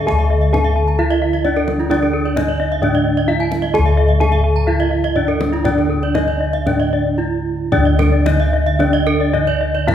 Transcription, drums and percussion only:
0.08 kendang low
0.20 kendang slap
0.43 kendang slap
0.54 kendang high, kendang low
0.66 kendang slap
0.88 kendang slap
1.12 kendang slap
1.34 kendang slap
1.45 kendang low
1.68 kendang high
1.80 kendang slap
1.91 kendang high, kendang low
2.03 kendang slap
2.26 kendang slap
2.37 kendang high, kendang low
2.71 kendang slap
2.83 kendang high
2.94 kendang slap
3.17 kendang slap
3.29 kendang low
3.52 kendang high
3.63 kendang slap
3.75 kendang low
3.86 kendang slap
4.09 kendang slap
4.21 kendang high, kendang low
4.33 kendang slap
4.57 kendang slap
4.80 kendang slap
5.04 kendang slap
5.16 kendang low
5.41 kendang high
5.53 kendang slap
5.65 kendang high, kendang low
5.78 kendang slap
6.02 kendang slap
6.15 kendang high, kendang low
6.28 kendang slap
6.54 kendang slap
6.67 kendang high
6.80 kendang slap
7.72 kendang low
7.99 kendang slap, kendang high, kendang low
8.26 kendang high
8.53 kendang slap
8.67 kendang slap
8.80 kendang slap, kendang high
8.94 kendang slap
9.34 kendang slap, kendang low
9.75 kendang slap
9.88 kendang high, kendang low

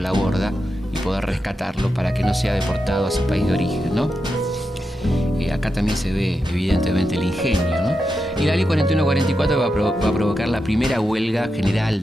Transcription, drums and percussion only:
0.13 brush sweep, snare
0.95 snare, hi-hat pedal
1.77 brush sweep, snare
2.60 snare, hi-hat pedal
3.15 snare
3.42 brush sweep
4.24 snare, hi-hat pedal
5.06 brush sweep
5.88 snare, hi-hat pedal
6.44 snare
6.71 brush sweep
7.53 snare, hi-hat pedal
8.08 snare
8.36 brush sweep, snare
9.19 snare, hi-hat pedal
10.01 brush sweep, snare
10.83 snare, hi-hat pedal
11.65 brush sweep, snare

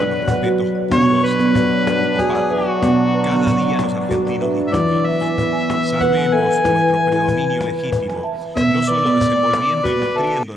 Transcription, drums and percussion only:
0.28 cajon bass
0.44 cajon slap
0.92 cajon bass, cajon slap
1.24 cajon slap
1.39 cajon slap
1.55 cajon bass
1.87 cajon slap
2.19 cajon bass, cajon slap
2.35 cajon slap
2.83 cajon bass, cajon slap
3.32 cajon slap
3.47 cajon bass
3.79 cajon slap
4.11 cajon bass, cajon slap
4.27 cajon slap
4.74 cajon bass, cajon slap
5.06 cajon slap
5.22 cajon slap
5.38 cajon bass
5.70 cajon slap
6.01 cajon bass, cajon slap
6.18 cajon slap
6.65 cajon bass, cajon slap
6.81 cajon slap
7.12 cajon slap
7.28 cajon bass
7.45 cajon slap
7.61 cajon slap
7.77 cajon slap
7.92 cajon bass
8.09 cajon slap
8.42 cajon slap
8.57 cajon bass, cajon slap
8.89 cajon slap
9.06 cajon slap
9.21 cajon bass
9.53 cajon slap
9.85 cajon bass, cajon slap
10.02 cajon slap

